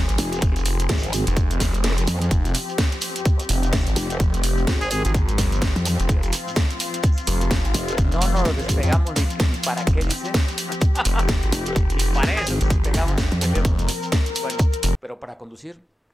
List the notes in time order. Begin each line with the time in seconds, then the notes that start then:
Already playing: F3 C4 G#4
0.09 G#1, closed hi-hat, shekere
0.18 F1, open hi-hat, shekere
0.33 closed hi-hat, shekere
0.42 F1, kick, closed hi-hat, shekere
0.56 closed hi-hat, shekere
0.66 open hi-hat, shekere
0.80 closed hi-hat, shekere
0.89 G#1, kick, snare, closed hi-hat, shekere
1.03 closed hi-hat, shekere
1.13 open hi-hat, shekere
1.27 F1, closed hi-hat, shekere
1.37 kick, closed hi-hat, shekere
1.51 closed hi-hat, shekere
1.60 F1, kick, snare, open hi-hat, shekere
1.74 closed hi-hat, shekere
1.84 snare, closed hi-hat, shekere
1.97 closed hi-hat, shekere
2.07 F2, open hi-hat, shekere
2.22 closed hi-hat, shekere
2.31 F1 G4, kick, closed hi-hat, shekere
2.45 closed hi-hat, shekere
2.54 open hi-hat, shekere
2.69 shekere
2.78 kick, snare, closed hi-hat, shekere
2.92 closed hi-hat, shekere
3.01 open hi-hat, shekere
3.16 closed hi-hat, shekere
3.25 kick, closed hi-hat, shekere
3.39 closed hi-hat, shekere
3.49 F1, open hi-hat, shekere
3.63 closed hi-hat, shekere
3.73 kick, snare, closed hi-hat, shekere
3.87 G#1, closed hi-hat, shekere
3.96 F1, open hi-hat, shekere
4.10 closed hi-hat, shekere
4.20 F1, kick, closed hi-hat, shekere
4.34 closed hi-hat, shekere
4.44 open hi-hat, shekere
4.58 shekere
4.67 G#1, kick, snare, closed hi-hat, shekere
4.81 G#4, closed hi-hat, shekere
4.91 G#4, open hi-hat, shekere
5.05 G#1 G#4, closed hi-hat, shekere
5.14 kick, closed hi-hat, shekere
5.29 closed hi-hat, shekere
5.38 G1, kick, snare, open hi-hat, shekere
5.52 closed hi-hat, shekere
5.62 kick, snare, closed hi-hat, shekere
5.76 F2, closed hi-hat, shekere
5.85 open hi-hat, shekere
5.99 F1, closed hi-hat, shekere
6.09 F1 F4, kick, closed hi-hat, shekere
6.23 closed hi-hat, shekere
6.33 open hi-hat, shekere
6.48 shekere
6.56 kick, snare, closed hi-hat, shekere
6.70 closed hi-hat, shekere
6.80 open hi-hat, shekere
6.94 closed hi-hat, shekere
7.03 kick, closed hi-hat, shekere
7.17 closed hi-hat, shekere
7.27 F1, open hi-hat, shekere
7.41 closed hi-hat, shekere
7.51 kick, snare, closed hi-hat, shekere
7.65 G#1, closed hi-hat, shekere
7.74 F1, open hi-hat, shekere
7.88 closed hi-hat, shekere
7.98 F1, kick, closed hi-hat, shekere
8.12 closed hi-hat, shekere
8.21 open hi-hat, shekere
8.36 shekere
8.45 G#1, kick, snare, closed hi-hat, shekere
8.59 closed hi-hat, shekere
8.69 kick, open hi-hat, shekere
8.83 F2, closed hi-hat, shekere
8.92 kick, closed hi-hat, shekere
9.06 closed hi-hat, shekere
9.16 kick, snare, open hi-hat, shekere
9.30 closed hi-hat, shekere
9.40 kick, snare, closed hi-hat, shekere
9.54 closed hi-hat, shekere
9.63 open hi-hat, shekere
9.77 closed hi-hat, shekere
9.87 F1 G4, kick, closed hi-hat, shekere
10.01 closed hi-hat, shekere
10.10 open hi-hat, shekere
10.24 shekere
10.34 kick, snare, closed hi-hat, shekere
10.48 closed hi-hat, shekere
10.58 open hi-hat, shekere
10.72 closed hi-hat, shekere
10.81 kick, closed hi-hat, shekere
10.95 closed hi-hat, shekere
11.05 F1, open hi-hat, shekere
11.19 closed hi-hat, shekere
11.28 kick, snare, closed hi-hat, shekere
11.43 G#1, closed hi-hat, shekere
11.52 F1, open hi-hat, shekere
11.66 closed hi-hat, shekere
11.76 F1, kick, closed hi-hat, shekere
11.90 closed hi-hat, shekere
11.99 open hi-hat, shekere
12.14 shekere
12.23 G#1, kick, snare, closed hi-hat, shekere
12.37 G#4, closed hi-hat, shekere
12.47 open hi-hat, shekere
12.61 G#1, closed hi-hat, shekere
12.70 kick, closed hi-hat, shekere
12.84 closed hi-hat, shekere
12.94 G1, kick, snare, open hi-hat, shekere
13.08 closed hi-hat, shekere
13.18 kick, snare, closed hi-hat, shekere
13.31 F2, closed hi-hat, shekere
13.41 open hi-hat, shekere
13.55 F1, closed hi-hat, shekere
13.65 F1 A#4, kick, closed hi-hat, shekere
13.79 closed hi-hat, shekere
13.88 open hi-hat, shekere
14.03 shekere
14.12 kick, snare, closed hi-hat, shekere
14.26 closed hi-hat, shekere
14.35 open hi-hat, shekere
14.50 closed hi-hat, shekere
14.59 kick, closed hi-hat, shekere
14.73 closed hi-hat, shekere
14.83 F1, open hi-hat, shekere